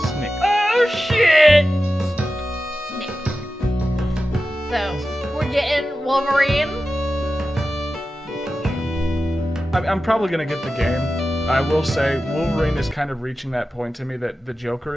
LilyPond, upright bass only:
\new Staff \with { instrumentName = "Upright bass" } { \clef bass \time 3/4 \key d \major \tempo 4 = 84 b,,8 r4. fis,4 | b,,8 r4. b,,4 | d,2 r4 | d,2 r4 |
e,2 r4 | e,2 r16 cis,16 b,,16 a,,16 | }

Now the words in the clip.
Snick. Oh shit! Snicked. Snicked. Snicked. So we're getting Wolverine. Be interesting. I'm, I'm probably gonna get the game. I will say Wolverine is kind of reaching that point to me that the Joker